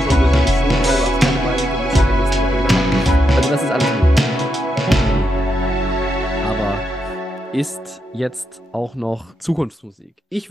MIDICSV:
0, 0, Header, 1, 6, 480
1, 0, Start_track
1, 0, Key_signature, 3, "minor"
1, 0, Tempo, 740741
1, 1262, Time_signature, 4, 2, 24, 8
1, 6726, End_track
2, 0, Start_track
2, 0, Title_t, "String machine"
2, 0, Program_c, 0, 50
2, 0, Note_on_c, 0, 71, 82
2, 0, Note_on_c, 0, 76, 78
2, 0, Note_on_c, 0, 80, 81
2, 0, Note_on_c, 0, 85, 96
2, 3155, Note_off_c, 0, 85, 0
2, 3156, Note_off_c, 0, 76, 0
2, 3158, Note_off_c, 0, 71, 0
2, 3158, Note_off_c, 0, 80, 0
2, 3183, Note_on_c, 0, 81, 84
2, 3184, Note_on_c, 0, 76, 76
2, 3185, Note_on_c, 0, 66, 76
2, 3187, Note_on_c, 0, 73, 75
2, 5595, Note_off_c, 0, 81, 0
2, 5596, Note_off_c, 0, 66, 0
2, 5596, Note_off_c, 0, 76, 0
2, 5597, Note_off_c, 0, 73, 0
2, 6726, End_track
3, 0, Start_track
3, 0, Title_t, "Celesta"
3, 0, Program_c, 1, 8
3, 0, Control_c, 1, 64, 127
3, 0, Note_on_c, 1, 61, 78
3, 0, Note_on_c, 1, 64, 68
3, 0, Note_on_c, 1, 66, 95
3, 0, Note_on_c, 1, 71, 68
3, 73, Note_on_c, 1, 78, 66
3, 196, Note_off_c, 1, 78, 0
3, 210, Note_on_c, 1, 73, 93
3, 295, Note_off_c, 1, 73, 0
3, 307, Note_on_c, 1, 78, 78
3, 385, Note_off_c, 1, 78, 0
3, 449, Note_off_c, 1, 66, 0
3, 449, Note_on_c, 1, 66, 70
3, 535, Note_off_c, 1, 66, 0
3, 545, Note_off_c, 1, 71, 0
3, 545, Note_on_c, 1, 71, 70
3, 672, Note_off_c, 1, 71, 0
3, 688, Note_on_c, 1, 66, 90
3, 774, Note_off_c, 1, 66, 0
3, 785, Note_on_c, 1, 78, 77
3, 919, Note_off_c, 1, 78, 0
3, 928, Note_off_c, 1, 64, 0
3, 928, Note_on_c, 1, 64, 66
3, 1019, Note_off_c, 1, 64, 0
3, 1023, Note_on_c, 1, 78, 64
3, 1151, Note_off_c, 1, 78, 0
3, 1163, Note_on_c, 1, 73, 85
3, 1251, Note_off_c, 1, 73, 0
3, 1263, Note_on_c, 1, 66, 93
3, 1396, Note_off_c, 1, 66, 0
3, 1404, Note_on_c, 1, 66, 88
3, 1492, Note_off_c, 1, 66, 0
3, 1504, Note_on_c, 1, 71, 67
3, 1631, Note_off_c, 1, 71, 0
3, 1643, Note_on_c, 1, 66, 93
3, 1731, Note_off_c, 1, 66, 0
3, 1741, Note_off_c, 1, 61, 0
3, 1741, Note_on_c, 1, 61, 73
3, 1870, Note_off_c, 1, 61, 0
3, 1883, Note_on_c, 1, 64, 68
3, 1976, Note_off_c, 1, 64, 0
3, 1981, Note_on_c, 1, 78, 67
3, 2110, Note_off_c, 1, 78, 0
3, 2125, Note_on_c, 1, 73, 87
3, 2213, Note_off_c, 1, 73, 0
3, 2222, Note_on_c, 1, 78, 71
3, 2303, Note_off_c, 1, 78, 0
3, 2363, Note_on_c, 1, 66, 60
3, 2452, Note_off_c, 1, 66, 0
3, 2461, Note_on_c, 1, 71, 64
3, 2590, Note_off_c, 1, 71, 0
3, 2605, Note_on_c, 1, 66, 87
3, 2692, Note_off_c, 1, 66, 0
3, 2702, Note_on_c, 1, 78, 73
3, 2837, Note_off_c, 1, 78, 0
3, 2843, Note_on_c, 1, 64, 65
3, 2936, Note_off_c, 1, 64, 0
3, 2941, Note_on_c, 1, 78, 64
3, 3070, Note_off_c, 1, 78, 0
3, 3084, Note_on_c, 1, 73, 87
3, 3172, Note_off_c, 1, 73, 0
3, 3178, Note_on_c, 1, 66, 81
3, 3191, Control_c, 1, 64, 0
3, 3318, Control_c, 1, 64, 127
3, 3403, Note_off_c, 1, 66, 0
3, 6726, End_track
4, 0, Start_track
4, 0, Title_t, "Clean electric guitar"
4, 0, Program_c, 2, 27
4, 56, Note_on_c, 2, 61, 73
4, 66, Note_on_c, 2, 64, 63
4, 76, Note_on_c, 2, 71, 74
4, 515, Note_off_c, 2, 61, 0
4, 521, Note_off_c, 2, 64, 0
4, 525, Note_off_c, 2, 71, 0
4, 527, Note_on_c, 2, 61, 68
4, 546, Note_on_c, 2, 64, 67
4, 566, Note_on_c, 2, 71, 81
4, 1231, Note_off_c, 2, 61, 0
4, 1241, Note_off_c, 2, 64, 0
4, 1249, Note_on_c, 2, 61, 74
4, 1251, Note_off_c, 2, 71, 0
4, 1267, Note_on_c, 2, 64, 69
4, 1285, Note_on_c, 2, 71, 83
4, 1952, Note_off_c, 2, 61, 0
4, 1961, Note_off_c, 2, 64, 0
4, 1970, Note_off_c, 2, 71, 0
4, 1982, Note_on_c, 2, 61, 66
4, 1991, Note_on_c, 2, 64, 57
4, 2002, Note_on_c, 2, 71, 72
4, 2439, Note_off_c, 2, 61, 0
4, 2443, Note_off_c, 2, 64, 0
4, 2448, Note_off_c, 2, 71, 0
4, 2450, Note_on_c, 2, 61, 68
4, 2468, Note_on_c, 2, 64, 65
4, 2486, Note_on_c, 2, 71, 77
4, 3153, Note_off_c, 2, 61, 0
4, 3158, Note_on_c, 2, 54, 73
4, 3162, Note_off_c, 2, 64, 0
4, 3171, Note_off_c, 2, 71, 0
4, 3175, Note_on_c, 2, 61, 70
4, 3194, Note_on_c, 2, 64, 67
4, 3212, Note_on_c, 2, 69, 84
4, 6036, Note_off_c, 2, 54, 0
4, 6045, Note_off_c, 2, 61, 0
4, 6054, Note_off_c, 2, 64, 0
4, 6063, Note_off_c, 2, 69, 0
4, 6726, End_track
5, 0, Start_track
5, 0, Title_t, "808-style bass"
5, 0, Program_c, 3, 38
5, 67, Note_on_c, 3, 37, 88
5, 281, Note_off_c, 3, 37, 0
5, 310, Note_on_c, 3, 28, 92
5, 1247, Note_off_c, 3, 28, 0
5, 1266, Note_on_c, 3, 30, 89
5, 1965, Note_off_c, 3, 30, 0
5, 1985, Note_on_c, 3, 37, 82
5, 2200, Note_off_c, 3, 37, 0
5, 2607, Note_on_c, 3, 37, 84
5, 2692, Note_off_c, 3, 37, 0
5, 3182, Note_on_c, 3, 30, 92
5, 4596, Note_off_c, 3, 30, 0
5, 6726, End_track
6, 0, Start_track
6, 0, Title_t, "Drums"
6, 66, Note_on_c, 9, 36, 87
6, 67, Note_on_c, 9, 42, 66
6, 131, Note_off_c, 9, 36, 0
6, 132, Note_off_c, 9, 42, 0
6, 217, Note_on_c, 9, 38, 43
6, 282, Note_off_c, 9, 38, 0
6, 304, Note_on_c, 9, 42, 78
6, 369, Note_off_c, 9, 42, 0
6, 456, Note_on_c, 9, 38, 44
6, 520, Note_off_c, 9, 38, 0
6, 544, Note_on_c, 9, 46, 73
6, 609, Note_off_c, 9, 46, 0
6, 687, Note_on_c, 9, 42, 38
6, 752, Note_off_c, 9, 42, 0
6, 785, Note_on_c, 9, 42, 72
6, 791, Note_on_c, 9, 38, 98
6, 850, Note_off_c, 9, 42, 0
6, 856, Note_off_c, 9, 38, 0
6, 1025, Note_on_c, 9, 42, 61
6, 1090, Note_off_c, 9, 42, 0
6, 1266, Note_on_c, 9, 36, 99
6, 1266, Note_on_c, 9, 42, 76
6, 1330, Note_off_c, 9, 36, 0
6, 1331, Note_off_c, 9, 42, 0
6, 1504, Note_on_c, 9, 42, 60
6, 1569, Note_off_c, 9, 42, 0
6, 1744, Note_on_c, 9, 42, 76
6, 1750, Note_on_c, 9, 38, 101
6, 1809, Note_off_c, 9, 42, 0
6, 1815, Note_off_c, 9, 38, 0
6, 1892, Note_on_c, 9, 38, 43
6, 1957, Note_off_c, 9, 38, 0
6, 1982, Note_on_c, 9, 42, 63
6, 1984, Note_on_c, 9, 36, 89
6, 2046, Note_off_c, 9, 42, 0
6, 2049, Note_off_c, 9, 36, 0
6, 2132, Note_on_c, 9, 38, 36
6, 2197, Note_off_c, 9, 38, 0
6, 2221, Note_on_c, 9, 42, 73
6, 2286, Note_off_c, 9, 42, 0
6, 2463, Note_on_c, 9, 42, 62
6, 2469, Note_on_c, 9, 38, 50
6, 2528, Note_off_c, 9, 42, 0
6, 2534, Note_off_c, 9, 38, 0
6, 2700, Note_on_c, 9, 42, 69
6, 2706, Note_on_c, 9, 38, 99
6, 2765, Note_off_c, 9, 42, 0
6, 2771, Note_off_c, 9, 38, 0
6, 2846, Note_on_c, 9, 42, 37
6, 2910, Note_off_c, 9, 42, 0
6, 2942, Note_on_c, 9, 42, 57
6, 3007, Note_off_c, 9, 42, 0
6, 3093, Note_on_c, 9, 38, 44
6, 3158, Note_off_c, 9, 38, 0
6, 3182, Note_on_c, 9, 36, 89
6, 3186, Note_on_c, 9, 38, 94
6, 3247, Note_off_c, 9, 36, 0
6, 3251, Note_off_c, 9, 38, 0
6, 6726, End_track
0, 0, End_of_file